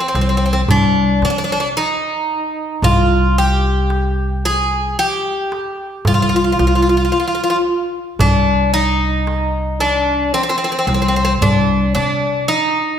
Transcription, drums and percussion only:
0.15 darbuka tek
0.68 darbuka dum
1.22 darbuka tek
2.83 darbuka dum
3.90 darbuka tek
4.71 darbuka ka
5.52 darbuka tek
6.05 darbuka dum
6.59 darbuka tek
8.19 darbuka dum
9.27 darbuka tek
10.08 darbuka ka
10.89 darbuka tek
11.42 darbuka dum
11.96 darbuka tek

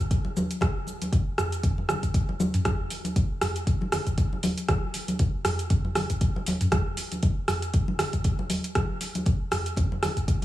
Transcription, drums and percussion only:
0.00 cabasa
0.11 kick, closed hi-hat, cabasa
0.25 muted conga
0.37 high conga, cabasa
0.51 closed hi-hat, cabasa
0.61 kick, cross-stick, closed hi-hat, muted conga, high conga, low conga, cabasa
0.87 muted conga, cabasa
1.02 closed hi-hat, high conga, cabasa
1.13 kick, closed hi-hat, muted conga, cabasa
1.38 cross-stick, closed hi-hat, mid tom, muted conga, cabasa
1.52 closed hi-hat, cabasa
1.63 kick, closed hi-hat, mid tom, cabasa
1.78 muted conga
1.89 cross-stick, high conga, low conga, cabasa
2.03 kick, closed hi-hat, muted conga, cabasa
2.14 kick, closed hi-hat, cabasa
2.29 muted conga
2.40 high conga, cabasa
2.54 closed hi-hat, mid tom, cabasa
2.65 kick, cross-stick, closed hi-hat, muted conga, high conga, cabasa
2.90 open hi-hat, muted conga, cabasa
3.04 closed hi-hat, high conga, cabasa
3.16 kick, closed hi-hat, muted conga, cabasa
3.41 cross-stick, mid tom, open hi-hat, muted conga, cabasa
3.56 closed hi-hat, cabasa
3.67 kick, closed hi-hat, cabasa
3.81 muted conga, high conga
3.92 cross-stick, open hi-hat, low conga, cabasa
4.07 kick, closed hi-hat, muted conga, cabasa
4.18 kick, closed hi-hat, cabasa
4.33 muted conga
4.43 open hi-hat, high conga, cabasa
4.58 closed hi-hat, cabasa
4.68 kick, cross-stick, closed hi-hat, muted conga, high conga, low conga, cabasa
4.94 open hi-hat, muted conga, cabasa
5.08 closed hi-hat, high conga, cabasa
5.19 kick, closed hi-hat, muted conga, cabasa
5.45 cross-stick, mid tom, open hi-hat, muted conga, cabasa
5.59 closed hi-hat, cabasa
5.70 kick, closed hi-hat, mid tom, cabasa
5.85 muted conga
5.95 cross-stick, open hi-hat, high conga, low conga, cabasa
6.10 kick, closed hi-hat, muted conga, cabasa
6.21 kick, closed hi-hat, cabasa
6.36 muted conga
6.46 open hi-hat, high conga, cabasa
6.61 closed hi-hat, mid tom, cabasa
6.72 kick, cross-stick, closed hi-hat, muted conga, high conga, cabasa
6.97 open hi-hat, muted conga, cabasa
7.12 closed hi-hat, high conga, cabasa
7.23 kick, closed hi-hat, muted conga, cabasa
7.48 cross-stick, mid tom, open hi-hat, muted conga, cabasa
7.62 closed hi-hat, cabasa
7.74 kick, closed hi-hat, cabasa
7.88 muted conga, high conga
7.99 cross-stick, open hi-hat, low conga, cabasa
8.13 kick, closed hi-hat, muted conga, cabasa
8.24 kick, closed hi-hat, cabasa
8.39 muted conga
8.50 open hi-hat, high conga, cabasa
8.64 closed hi-hat, cabasa
8.75 kick, cross-stick, closed hi-hat, muted conga, high conga, low conga, cabasa
9.01 open hi-hat, muted conga, cabasa
9.15 closed hi-hat, high conga, cabasa
9.26 kick, closed hi-hat, muted conga, cabasa
9.51 cross-stick, mid tom, open hi-hat, muted conga, cabasa
9.66 closed hi-hat, cabasa
9.77 kick, closed hi-hat, mid tom, low conga, cabasa
9.92 muted conga
10.03 cross-stick, open hi-hat, high conga, low conga, cabasa
10.17 kick, closed hi-hat, muted conga, cabasa
10.28 kick, closed hi-hat, cabasa

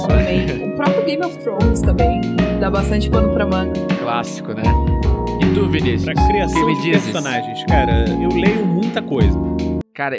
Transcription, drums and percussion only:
0.10 kick, closed hi-hat
0.48 closed hi-hat
0.85 finger snap, snare, closed hi-hat
1.23 closed hi-hat
1.60 kick, closed hi-hat
1.84 kick
1.99 kick, closed hi-hat
2.23 closed hi-hat
2.38 finger snap, snare, closed hi-hat
2.75 snare, open hi-hat
3.13 kick, closed hi-hat
3.52 closed hi-hat
3.75 closed hi-hat
3.89 finger snap, snare, closed hi-hat
4.27 closed hi-hat
4.64 kick, closed hi-hat
4.87 kick
5.03 kick, closed hi-hat
5.27 closed hi-hat
5.42 finger snap, snare, closed hi-hat
5.79 snare, closed hi-hat
6.17 kick, closed hi-hat
6.56 closed hi-hat
6.79 closed hi-hat
6.93 finger snap, snare, closed hi-hat
7.31 closed hi-hat
7.68 kick, closed hi-hat
7.91 kick
8.06 closed hi-hat
8.31 closed hi-hat
8.45 finger snap, snare, closed hi-hat
8.83 snare, closed hi-hat
9.21 kick, closed hi-hat
9.59 closed hi-hat

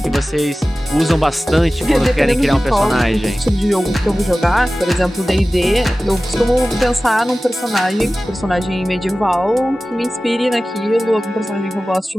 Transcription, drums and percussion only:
0.04 closed hi-hat
0.14 kick, snare, clap, ride
0.28 closed hi-hat
0.38 open hi-hat, ride
0.52 closed hi-hat
0.62 kick, ride, tambourine
0.76 snare, closed hi-hat, tambourine
0.86 open hi-hat, ride
1.00 closed hi-hat, tambourine
1.09 kick, snare, clap, ride, tambourine
1.23 closed hi-hat, ride, tambourine
1.34 open hi-hat, ride
1.47 closed hi-hat, tambourine
1.57 kick, ride, tambourine
1.71 snare, open hi-hat, tambourine
1.80 snare, open hi-hat, ride
1.88 snare, ride
1.95 snare, closed hi-hat, ride, tambourine
2.00 snare, ride
2.05 kick, snare, clap, ride
2.19 closed hi-hat, tambourine
2.29 open hi-hat, ride
2.42 snare, closed hi-hat, tambourine
2.53 kick, ride, tambourine
2.66 closed hi-hat, ride, tambourine
2.76 open hi-hat, ride
2.90 closed hi-hat, tambourine
2.99 kick, snare, clap, ride, tambourine
3.14 closed hi-hat, tambourine
3.24 open hi-hat, ride
3.38 closed hi-hat, tambourine
3.48 kick, ride, tambourine
3.62 closed hi-hat, tambourine
3.72 open hi-hat, ride
3.85 closed hi-hat, tambourine
3.95 kick, snare, clap, ride
4.09 closed hi-hat, tambourine
4.19 open hi-hat, ride
4.33 closed hi-hat, tambourine
4.43 kick, ride, tambourine
4.57 snare, closed hi-hat, tambourine
4.66 open hi-hat, ride
4.81 closed hi-hat, tambourine
4.90 kick, snare, clap, ride, tambourine
5.04 closed hi-hat, ride, tambourine
5.15 open hi-hat, ride
5.28 closed hi-hat, tambourine
5.38 kick, ride, tambourine
5.51 snare, open hi-hat, tambourine
5.62 open hi-hat, ride
5.76 closed hi-hat, tambourine
5.85 kick, snare, clap, ride
5.99 closed hi-hat, tambourine
6.10 snare, open hi-hat, ride
6.16 snare, ride
6.23 snare, closed hi-hat, ride, tambourine
6.28 snare, ride
6.33 ride, tambourine
6.47 closed hi-hat, ride, tambourine
6.57 snare, open hi-hat, ride
6.64 snare, ride
6.70 snare, closed hi-hat, ride, tambourine
6.76 snare, ride
6.81 snare, clap, ride, tambourine
6.95 closed hi-hat, tambourine
7.05 open hi-hat, ride
7.19 closed hi-hat, tambourine
7.28 snare, ride, tambourine
7.42 closed hi-hat, tambourine
7.52 open hi-hat, ride
7.66 open hi-hat, tambourine
7.76 snare, clap, ride, tambourine
7.90 closed hi-hat, tambourine
8.00 open hi-hat, ride
8.14 closed hi-hat, tambourine
8.62 closed hi-hat
8.85 closed hi-hat
9.09 closed hi-hat
9.33 closed hi-hat
9.57 closed hi-hat
9.81 closed hi-hat
10.04 closed hi-hat
10.52 closed hi-hat
10.76 closed hi-hat
11.00 closed hi-hat
11.23 closed hi-hat
11.47 closed hi-hat
11.71 closed hi-hat
11.95 closed hi-hat

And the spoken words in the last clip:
que vocês usam bastante quando querem criar um de qual personagem? estilo de jogo que eu vou jogar, por exemplo, D&D, eu costumo pensar num personagem, personagem medieval, que me inspire naquilo, algum personagem que eu goste